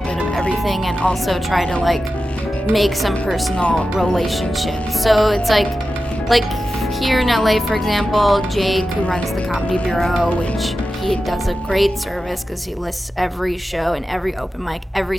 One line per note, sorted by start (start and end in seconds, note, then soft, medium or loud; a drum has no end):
0.04 0.48 E2 loud
0.04 0.48 G#5 medium
0.04 cowbell medium
0.04 high conga soft
0.04 low agogo medium
0.04 short guiro medium
0.20 0.41 F#3 medium
0.20 0.41 G#3 medium
0.20 0.42 D4 medium
0.20 cowbell loud
0.20 low agogo loud
0.20 long guiro medium
0.36 0.69 G#5 loud
0.36 high conga soft
0.51 1.23 A1 medium
0.51 cowbell medium
0.51 high conga medium
0.51 low timbale medium
0.51 low agogo loud
0.51 short guiro medium
0.67 0.96 A5 loud
0.67 high conga medium
0.67 short guiro medium
0.82 high conga soft
0.82 high timbale medium
0.82 long guiro medium
0.90 1.12 B3 medium
0.90 1.12 C#4 medium
0.90 1.12 E4 medium
0.90 1.12 F#4 medium
0.97 high conga soft
0.97 high timbale loud
1.12 1.46 F#5 medium
1.12 high conga loud
1.12 low timbale medium
1.12 short guiro medium
1.22 1.43 B3 medium
1.22 1.43 C#4 medium
1.22 1.43 E4 medium
1.22 1.43 F#4 medium
1.28 1.72 E2 medium
1.28 high timbale medium
1.28 short guiro medium
1.44 1.52 G#5 medium
1.44 high conga soft
1.44 low conga medium
1.44 high timbale medium
1.44 long guiro medium
1.53 1.74 B3 medium
1.53 1.74 C#4 medium
1.53 1.74 E4 medium
1.53 1.75 F#4 medium
1.59 1.89 F#5 medium
1.59 high conga soft
1.59 low conga medium
1.75 2.47 C#2 medium
1.75 high conga medium
1.75 high timbale medium
1.75 low timbale medium
1.75 short guiro medium
1.83 2.05 B3 medium
1.83 2.05 C#4 medium
1.83 2.05 E4 medium
1.83 2.05 F#4 medium
1.90 2.20 E5 medium
1.90 high conga soft
1.90 short guiro medium
2.06 high conga soft
2.06 high timbale medium
2.06 long guiro medium
2.14 2.36 B3 medium
2.14 2.36 D#4 medium
2.14 2.36 E4 medium
2.14 2.36 G4 medium
2.21 high conga soft
2.36 2.45 C#5 medium
2.36 high conga loud
2.36 high timbale medium
2.36 low timbale medium
2.36 short guiro medium
2.45 2.67 B3 medium
2.45 2.67 D#4 medium
2.45 2.67 E4 medium
2.45 2.67 G4 medium
2.53 2.96 C2 medium
2.53 3.02 D5 medium
2.53 high conga soft
2.53 short guiro medium
2.68 high conga soft
2.68 high timbale loud
2.68 long guiro medium
2.76 2.98 A#3 medium
2.76 2.98 D4 medium
2.76 2.99 E4 medium
2.76 2.99 G4 medium
2.84 high conga soft
2.99 3.72 B1 medium
2.99 3.32 E5 medium
2.99 high conga medium
2.99 high timbale medium
2.99 low timbale medium
2.99 short guiro medium
3.07 3.29 A#3 medium
3.07 3.29 D4 medium
3.07 3.29 E4 medium
3.07 3.29 G4 medium
3.15 high conga soft
3.15 high timbale medium
3.15 short guiro medium
3.31 3.64 F#5 medium
3.31 high conga soft
3.31 high timbale medium
3.31 long guiro medium
3.39 3.61 A3 medium
3.39 3.61 C#4 medium
3.39 3.61 D4 medium
3.39 3.61 F#4 medium
3.47 high conga soft
3.47 high timbale medium
3.62 3.95 A5 medium
3.62 high conga loud
3.62 low timbale medium
3.62 short guiro medium
3.70 3.92 A3 medium
3.70 3.92 C#4 medium
3.70 3.92 D4 medium
3.70 3.92 F#4 medium
3.77 4.21 F#2 loud
3.77 high timbale medium
3.77 short guiro medium
3.92 4.10 F#5 medium
3.92 high conga soft
3.92 low conga medium
3.92 high timbale loud
3.92 long guiro medium
4.01 4.23 A3 medium
4.01 4.23 C#4 medium
4.01 4.23 D4 medium
4.01 4.23 F#4 medium
4.09 4.42 E5 medium
4.09 high conga soft
4.09 low conga medium
4.24 4.97 D#2 medium
4.24 high conga medium
4.24 high timbale medium
4.24 low timbale medium
4.24 short guiro medium
4.32 4.54 A3 medium
4.32 4.54 C#4 medium
4.32 4.54 D4 medium
4.32 4.54 F#4 medium
4.40 4.48 D5 medium
4.40 high conga soft
4.40 short guiro medium
4.55 5.14 F#5 medium
4.55 high conga soft
4.55 high timbale medium
4.55 long guiro medium
4.63 4.85 A3 medium
4.63 4.85 C#4 medium
4.63 4.85 D#4 medium
4.63 4.85 F#4 medium
4.72 high conga soft
4.87 high conga medium
4.87 high timbale medium
4.87 low timbale medium
4.87 short guiro medium
4.94 5.16 A3 medium
4.94 5.16 C#4 medium
4.94 5.16 D#4 medium
4.94 5.16 F#4 loud
5.02 5.46 G#1 loud
5.02 high conga soft
5.02 short guiro medium
5.18 high conga soft
5.18 high timbale loud
5.18 long guiro medium
5.25 5.47 A#3 medium
5.25 5.48 C4 medium
5.25 5.48 D#4 medium
5.25 5.48 F#4 medium
5.34 5.78 F5 medium
5.34 high conga soft
5.49 6.21 C#2 medium
5.49 high conga medium
5.49 high timbale medium
5.49 low timbale medium
5.49 short guiro medium
5.56 5.78 A#3 medium
5.56 5.78 C4 medium
5.56 5.78 D#4 medium
5.56 5.79 G#4 medium
5.65 high conga soft
5.65 high timbale medium
5.65 short guiro medium
5.80 6.24 E5 medium
5.80 high bongo medium
5.80 high conga soft
5.80 high timbale medium
5.80 long guiro medium
5.88 6.10 B3 medium
5.88 6.10 C#4 medium
5.88 6.10 E4 medium
5.88 6.10 G#4 medium
5.96 high bongo soft
5.96 high conga soft
5.96 high timbale loud
6.11 high bongo medium
6.11 high conga loud
6.11 low timbale medium
6.11 short guiro medium
6.19 6.41 B3 medium
6.19 6.41 C#4 medium
6.19 6.41 E4 medium
6.19 6.41 G#4 medium
6.27 6.70 G#1 medium
6.27 6.35 F#5 medium
6.27 high bongo soft
6.27 high timbale medium
6.27 short guiro medium
6.42 7.07 G#5 medium
6.42 high bongo medium
6.42 high conga soft
6.42 low conga medium
6.42 high timbale medium
6.42 long guiro medium
6.50 6.72 B3 medium
6.50 6.72 C#4 medium
6.50 6.72 E4 medium
6.50 6.72 G#4 medium
6.59 high conga soft
6.74 7.46 B1 medium
6.74 high bongo soft
6.74 low bongo medium
6.74 high conga medium
6.74 high timbale medium
6.74 low timbale medium
6.74 short guiro medium
6.81 7.03 B3 medium
6.81 7.03 C#4 medium
6.81 7.03 E4 medium
6.81 7.03 G#4 medium
6.89 high bongo soft
6.89 high conga soft
6.89 short guiro medium
7.05 7.13 A5 medium
7.05 high bongo medium
7.05 high conga soft
7.05 high timbale medium
7.05 long guiro medium
7.13 7.34 A3 medium
7.13 7.34 C#4 medium
7.13 7.34 D4 medium
7.13 7.34 F#4 medium
7.21 7.85 B5 loud
7.21 high bongo soft
7.21 high conga soft
7.36 high bongo medium
7.36 high conga medium
7.36 high timbale medium
7.36 low timbale soft
7.36 short guiro medium
7.44 7.66 A3 medium
7.44 7.66 C#4 medium
7.44 7.66 D4 medium
7.44 7.66 F#4 medium
7.51 7.95 E2 medium
7.51 high bongo soft
7.51 high conga soft
7.51 short guiro medium
7.67 high bongo medium
7.67 high conga soft
7.67 high timbale medium
7.67 long guiro medium
7.74 7.96 G#3 medium
7.74 7.96 B3 medium
7.74 7.96 D4 medium
7.74 7.96 F#4 medium
7.83 8.12 G#5 loud
7.83 high conga soft
7.98 8.70 A1 medium
7.98 high bongo soft
7.98 low bongo medium
7.98 high conga medium
7.98 high timbale medium
7.98 low timbale medium
7.98 short guiro medium
8.05 8.27 G#3 medium
8.05 8.27 B3 medium
8.05 8.27 D4 medium
8.05 8.28 F#4 medium
8.14 8.44 A5 medium
8.14 high bongo soft
8.14 high conga soft
8.14 high timbale medium
8.14 short guiro medium
8.29 high bongo medium
8.29 high conga soft
8.29 high timbale medium
8.29 long guiro medium
8.37 8.59 F#3 medium
8.37 8.59 B3 medium
8.37 8.59 C#4 medium
8.37 8.59 E4 medium
8.44 high bongo soft
8.44 high conga soft
8.44 high timbale medium
8.60 8.94 F#5 loud
8.60 high bongo medium
8.60 high conga medium
8.60 low timbale medium
8.60 short guiro medium
8.68 8.90 F#3 medium
8.68 8.90 B3 medium
8.68 8.90 C#4 medium
8.68 8.90 F#4 medium
8.75 9.19 E2 loud
8.75 high bongo soft
8.75 high timbale medium
8.75 short guiro medium
8.91 9.24 E5 medium
8.91 high bongo medium
8.91 high conga soft
8.91 low conga medium
8.91 high timbale medium
8.91 long guiro medium
8.99 9.21 F#3 medium
8.99 9.21 B3 medium
8.99 9.21 C#4 medium
8.99 9.21 E4 medium
9.07 high conga soft
9.07 low conga medium
9.22 9.95 A1 medium
9.22 9.52 C#5 medium
9.22 high bongo soft
9.22 low bongo medium
9.22 high conga medium
9.22 high timbale medium
9.22 low timbale medium
9.22 short guiro medium
9.30 9.52 F#3 medium
9.30 9.52 B3 medium
9.30 9.52 C#4 medium
9.30 9.52 E4 medium
9.38 high bongo soft
9.38 high conga soft
9.38 short guiro medium
9.54 9.84 E5 loud
9.54 high bongo medium
9.54 high timbale medium
9.54 long guiro medium
9.61 9.83 F#3 medium
9.61 9.83 B3 medium
9.61 9.83 C#4 medium
9.61 9.83 E4 medium
9.69 high bongo loud
9.69 high conga soft
9.85 10.15 F#5 medium
9.85 high conga loud
9.85 high timbale medium
9.85 low timbale medium
9.85 short guiro medium
9.92 10.14 F#3 medium
9.92 10.14 B3 medium
9.92 10.14 C#4 medium
9.92 10.15 E4 medium
10.00 10.44 F#1 medium
10.00 high bongo loud
10.00 high conga soft
10.00 short guiro medium
10.15 10.61 E5 medium
10.15 low bongo loud
10.15 high conga soft
10.15 high timbale loud
10.15 long guiro medium
10.24 10.46 G#3 medium
10.24 10.46 A#3 medium
10.24 10.46 C#4 medium
10.24 10.46 E4 medium
10.31 low bongo loud
10.31 high conga soft
10.31 high timbale medium
10.47 10.74 B1 medium
10.47 low bongo medium
10.47 high conga medium
10.47 low timbale medium
10.47 short guiro medium
10.54 10.77 G#3 medium
10.54 10.77 A#3 medium
10.54 10.77 C#4 medium
10.54 10.77 E4 medium
10.63 low bongo medium
10.63 high conga soft
10.63 low timbale medium
10.63 short guiro medium
10.78 11.22 B1 medium
10.78 11.06 A3 medium
10.78 11.06 C#4 medium
10.78 11.06 D4 medium
10.78 11.06 F#4 medium
10.78 high bongo medium
10.78 high conga soft
10.78 high timbale medium
10.78 long guiro medium
10.94 11.25 F#5 medium
10.94 high bongo soft
10.94 high conga soft
10.94 high timbale medium
11.09 high bongo medium
11.09 high conga loud
11.09 low timbale medium
11.09 short guiro medium
11.17 11.23 A3 medium
11.17 11.22 C#4 medium
11.17 11.23 D4 medium
11.17 11.23 F#4 medium
11.24 11.68 D2 medium
11.24 11.69 A3 medium
11.24 11.69 C#4 medium
11.24 11.69 D4 medium
11.24 11.69 F#4 medium
11.24 11.85 A5 loud
11.24 high bongo soft
11.24 high timbale medium
11.24 short guiro medium
11.41 high bongo medium
11.41 high conga soft
11.41 high timbale medium
11.41 long guiro medium
11.56 high conga soft
11.71 11.99 A#1 medium
11.71 high bongo soft
11.71 low bongo medium
11.71 high conga medium
11.71 high timbale medium
11.71 low timbale medium
11.71 short guiro medium
11.87 12.31 G#5 medium
11.87 high bongo soft
11.87 high conga soft
11.87 short guiro medium
11.95 12.03 A3 medium
11.95 12.03 C#4 medium
11.95 12.03 D4 medium
11.95 12.03 G#4 medium
12.03 high bongo medium
12.03 high timbale medium
12.03 long guiro medium
12.18 12.35 G#3 medium
12.18 12.35 C4 medium
12.18 12.35 D4 medium
12.18 12.35 G4 medium
12.18 high bongo soft
12.18 high conga soft
12.34 12.49 G5 medium
12.34 high bongo medium
12.34 high conga medium
12.34 high timbale medium
12.34 low timbale medium
12.34 short guiro medium
12.41 12.47 G#3 medium
12.41 12.47 C4 medium
12.41 12.47 D4 medium
12.41 12.47 E4 medium
12.49 12.78 A#2 medium
12.49 12.83 G#3 medium
12.49 12.82 C4 medium
12.49 12.82 D4 medium
12.49 12.83 G4 medium
12.49 12.79 F5 medium
12.49 high bongo soft
12.49 high conga soft
12.49 short guiro medium
12.64 high bongo medium
12.64 high timbale medium
12.64 long guiro medium
12.80 12.95 G#2 medium
12.80 high conga soft
12.95 13.23 A#2 medium
12.95 13.18 G#3 medium
12.95 13.18 C4 medium
12.95 13.18 D4 medium
12.95 13.18 G4 loud
12.95 high bongo soft
12.95 low bongo medium
12.95 high conga medium
12.95 high timbale medium
12.95 low timbale medium
12.95 short guiro medium
13.11 high bongo soft
13.11 high timbale medium
13.11 short guiro medium